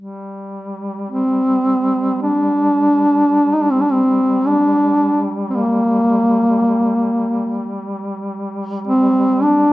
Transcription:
0.00 9.72 G3 soft
1.09 2.18 C4 medium
2.22 3.55 D4 medium
3.53 3.63 D#4 medium
3.62 3.73 D4 medium
3.71 3.82 C4 medium
3.80 3.93 D4 medium
3.92 4.48 C4 medium
4.47 5.31 D4 medium
5.50 5.58 C4 soft
5.56 7.78 A#3 medium
8.88 9.44 C4 medium
9.42 9.72 D4 loud

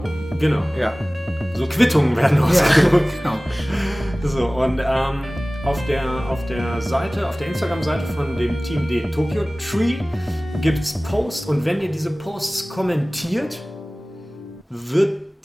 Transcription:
0.00 2.46 D#3 medium
0.00 2.46 F#3 medium
0.00 11.18 A#3 medium
0.00 2.46 F4 medium
0.04 0.30 D#2 medium
0.04 2.47 D#4 medium
0.04 0.62 A#4 loud
0.32 0.57 D#2 loud
0.59 0.98 D#2 loud
0.59 1.14 C#5 loud
1.00 1.26 F2 medium
1.15 1.92 C#5 loud
1.27 1.40 D#2 medium
1.41 1.54 F2 loud
1.55 1.80 D#2 medium
1.82 1.94 D#2 medium
1.95 2.21 F2 loud
2.17 2.25 C5 medium
2.22 2.36 F#2 loud
2.22 2.78 A#4 loud
2.37 2.49 D#2 medium
2.50 2.75 G1 loud
2.50 6.55 D3 medium
2.50 6.55 F3 medium
2.50 6.55 G3 medium
2.50 11.19 F5 medium
2.77 3.20 G1 loud
2.77 3.34 D5 loud
3.19 3.44 A#1 medium
3.33 3.62 C5 loud
3.46 3.58 A#1 medium
3.59 3.72 C2 medium
3.59 4.41 A#4 medium
3.73 3.99 A#1 medium
4.00 4.13 G1 medium
4.13 4.39 F1 loud
4.41 4.66 A#1 medium
4.68 4.94 G1 loud
4.95 5.34 G1 loud
4.95 5.08 C5 loud
5.23 5.74 D5 loud
5.37 5.62 A#1 medium
5.64 5.76 G1 medium
5.77 5.90 A#1 loud
5.77 6.07 C5 loud
5.91 6.17 G1 medium
6.05 6.34 A#4 loud
6.18 6.31 G1 medium
6.31 6.57 A#1 loud
6.31 6.59 C#5 loud
6.59 6.72 D#2 loud
6.59 11.18 C#3 medium
6.59 11.18 D#3 medium
6.59 11.18 C#4 medium
6.59 7.15 A#4 loud
6.73 6.85 C#2 medium
6.86 7.12 D#2 loud
7.13 7.52 D#2 loud
7.13 7.40 C#5 loud
7.41 7.92 C5 loud
7.55 7.80 F2 medium
7.82 7.94 D#2 loud
7.95 8.08 F2 loud
7.95 8.73 A#4 loud
8.09 8.35 D#2 loud
8.36 8.49 D2 medium
8.49 8.75 C#2 loud
8.77 9.02 D#2 medium
8.77 9.34 A#4 loud
9.04 9.30 D#2 loud
9.31 9.70 D#2 loud
9.31 9.46 C#5 loud
9.46 9.61 A#4 medium
9.59 10.02 G4 medium
9.73 9.99 F2 medium
10.00 10.12 D#2 medium
10.00 10.15 F4 medium
10.13 10.27 F2 loud
10.13 10.96 F#4 medium
10.27 10.53 D#2 loud
10.55 10.67 D#2 medium
10.68 10.81 A#1 medium
10.95 11.08 D#2 medium
11.09 11.22 C#2 medium
11.19 14.61 A#2 medium
11.19 13.35 G3 medium
11.19 14.61 G3 medium
11.19 14.61 A#3 medium
11.19 13.36 D4 medium
11.19 14.61 D4 medium
11.19 14.61 F4 medium
11.19 13.37 F4 medium
11.19 12.34 A#4 loud
11.26 13.38 A#4 medium
12.32 13.14 G4 medium
13.37 14.61 G3 medium
13.37 14.61 D4 medium
13.37 14.61 F4 medium
13.43 14.61 A4 medium
13.43 14.61 C5 medium

